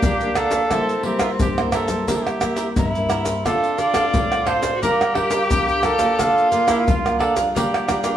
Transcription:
Already playing: nylon-string guitar A#3 D4, tenor saxophone D4, trumpet G4
0.03 nylon-string guitar F3, cavaquinho D4 A#4 D5 F5, pandeiro, maracas, surdo
0.21 nylon-string guitar F3 A#3 D4, pandeiro, maracas
0.35 cavaquinho D4 A#4 D5 F5, trumpet A4, pandeiro, tamborim, maracas
0.51 cavaquinho A#4 D5 F5, pandeiro, maracas, surdo
0.71 nylon-string guitar C3 G3 A#3 E4, tenor saxophone C4, cavaquinho E4 C5 E5, pandeiro, tamborim, maracas, surdo
0.89 pandeiro, maracas
1.03 nylon-string guitar G3 A#3 E4, cavaquinho E4 A#4 C5 E5, trumpet G4, pandeiro
1.19 cavaquinho E4 A#4 C5 E5, trumpet F4, pandeiro, tamborim, maracas, surdo
1.39 nylon-string guitar G2, trumpet G4, pandeiro, maracas, surdo
1.58 nylon-string guitar G3 A#3 E4, cavaquinho A#4 C5 E5, pandeiro, tamborim, maracas
1.72 cavaquinho E4 A#4 C5 E5, trumpet A4, pandeiro, tamborim, maracas
1.88 nylon-string guitar G3 A#3 E4, cavaquinho A#4 C5 E5, pandeiro, maracas, surdo
2.07 nylon-string guitar C3 G3 A#3 E4, cavaquinho E4 A#4 C5 E5, trumpet G4, pandeiro, maracas, surdo
2.15 trumpet A4
2.23 trumpet G4, pandeiro, tamborim, maracas
2.41 nylon-string guitar G3 A#3 E4, cavaquinho E4 A#4 C5 E5, pandeiro, tamborim, maracas, surdo
2.56 cavaquinho E4 A#4 C5 E5, pandeiro, maracas
2.76 nylon-string guitar G2, cavaquinho E4 A#4 C5 E5, tenor saxophone E4, pandeiro, maracas, surdo
2.95 nylon-string guitar G3 A#3 E4, pandeiro, maracas, surdo
3.09 cavaquinho E4 A#4 C5 E5, pandeiro, tamborim, maracas
3.25 cavaquinho A#4 C5 E5, pandeiro, maracas, surdo
3.45 nylon-string guitar D3 C4 F4 A4, cavaquinho F4 A4 C5 D5, tenor saxophone F4, trumpet A4, pandeiro, tamborim, maracas, surdo
3.64 pandeiro, maracas
3.77 cavaquinho F4 A4 C5 D5, trumpet D5, pandeiro, maracas
3.93 nylon-string guitar C4 F4 A4, cavaquinho F4 A4 C5 D5, pandeiro, tamborim, maracas, surdo
4.14 nylon-string guitar A2, pandeiro, maracas, surdo
4.31 cavaquinho A4 C5 D5, pandeiro, tamborim, maracas
4.45 nylon-string guitar C4 F4 A4, cavaquinho F4 A4 C5 D5, trumpet C5, pandeiro, tamborim
4.62 cavaquinho A4 C5 D5, pandeiro, maracas, surdo
4.75 tenor saxophone F#4
4.82 nylon-string guitar G3 D4 F4 A#4, cavaquinho G4 A#4 D5 F5, tenor saxophone G4, trumpet A#4, pandeiro, maracas, surdo
5.01 pandeiro, tamborim, maracas
5.14 nylon-string guitar D4 F4 A#4, cavaquinho G4 A#4 D5 F5, trumpet G4, pandeiro, tamborim, surdo
5.30 cavaquinho G4 A#4 D5 F5, pandeiro, maracas
5.50 nylon-string guitar D3, cavaquinho G4 A#4 D5 F5, pandeiro, maracas, surdo
5.69 pandeiro, maracas, surdo
5.82 nylon-string guitar D4 F4 A#4, cavaquinho G4 A#4 D5 F5, trumpet A4, pandeiro, tamborim, maracas
5.98 nylon-string guitar A#3 D4 F4, cavaquinho A#4 D5 F5, pandeiro, maracas, surdo
6.18 nylon-string guitar A#2, cavaquinho D4 D5 F5, tenor saxophone F4, pandeiro, tamborim, maracas, surdo
6.38 pandeiro, maracas
6.51 nylon-string guitar A#3 D4 F4, cavaquinho D4 A#4 D5 F5, trumpet F4, pandeiro, maracas
6.67 cavaquinho D4 A#4 D5 F5, trumpet E4, pandeiro, tamborim, maracas, surdo
6.87 nylon-string guitar F3, trumpet F4, pandeiro, maracas, surdo
7.05 nylon-string guitar A#3 D4 F4, cavaquinho A#4 D5 F5, pandeiro, tamborim, maracas
7.19 cavaquinho D4 A#4 D5 F5, trumpet A4, pandeiro, tamborim
7.35 nylon-string guitar G3 D4 F4, cavaquinho A#4 D5 F5, pandeiro, maracas, surdo
7.55 nylon-string guitar A#2, tenor saxophone D4, cavaquinho F4 A#4 D5 G5, trumpet G4, pandeiro, maracas, surdo
7.74 pandeiro, tamborim, maracas
7.88 nylon-string guitar G3 D4 F4, cavaquinho F4 A#4 D5 G5, pandeiro, tamborim, maracas, surdo
8.03 cavaquinho F4 A#4 D5 G5, pandeiro, maracas

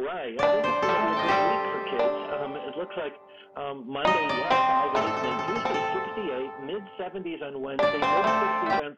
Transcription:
0.39 shamisen D4, koto D5
0.64 koto C5
0.82 koto A4
0.89 shamisen A3
1.08 koto C6
1.13 koto G5 A5
1.19 koto D#5
1.23 koto C5 D5
1.28 shamisen G3, koto G4 A4
1.99 shamisen D4
4.05 shamisen D#4, koto D#5
4.29 koto D5
4.50 shamisen C4, koto C5
4.95 shamisen A3, koto A4
5.01 koto A4
5.07 koto A4
5.17 koto A4
5.23 koto A4
5.31 koto A4
5.39 koto A4
5.48 koto A4
5.55 koto A4
5.65 shamisen C4, koto A4
5.74 koto A4
7.79 shamisen D4, koto D5
8.02 shamisen C4, koto C5
8.17 shamisen C4
8.24 shamisen A3, koto A4
8.66 shamisen A3, koto G4
8.73 shamisen G3

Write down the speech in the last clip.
right. I think it's going to be a good week for kids. Um, it looks like um, Monday, yeah, five eight, and then Tuesday sixty eight, mid seventies on Wednesday, mid sixties on